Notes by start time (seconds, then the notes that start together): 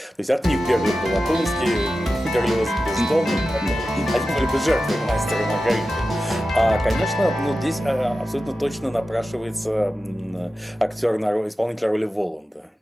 0.44 F1 F2 A4, kick, ride
0.65 F1 F3, ride
0.85 A3 D5, snare, ride
1.05 C2 F4 C5, ride
1.16 F1, kick
1.25 G3, ride
1.35 A3
1.44 F3 D5, kick, ride
1.56 F2
1.65 G3 C5, snare, ride
1.75 A3, kick
1.86 F2 D4, ride
2.06 C2 C3 E5, kick, ride
2.25 E3 A4, ride
2.39 C2
2.47 A3, snare, ride
2.66 G2 E4 C5, ride
2.77 C2, kick
2.86 G3 A4, ride
2.96 A3
3.06 G2 E3, ride
3.26 G3 C5, snare, ride
3.37 A3, kick
3.46 C2 D4 A4, ride
3.66 D2 D3 A4, kick, ride
3.79 snare
3.87 D2 A3, ride
4.07 C4 D5, snare, ride
4.27 A1 E4 C5, ride
4.38 D2, kick
4.48 C4, ride
4.59 snare
4.68 A3 D5, kick, ride
4.81 D3
4.88 C4 C5, snare, ride
5.08 A1 A2 E3 G3 B3 G4, kick, ride
5.28 E3 E5, ride
5.49 G3 A4, ride
5.60 A1
5.70 A4, snare, ride
5.80 snare
5.89 E2 G3 C5, ride
5.99 A1, kick
6.09 E3 A4, snare
6.29 E2 G3, snare
6.49 C5, kick
6.59 kick
6.70 A1 A2 A4, floor tom
6.80 kick
6.89 A1 A2 A4, kick, ride bell
6.95 C5 E5
6.99 E3 A5
7.09 G3
7.29 G4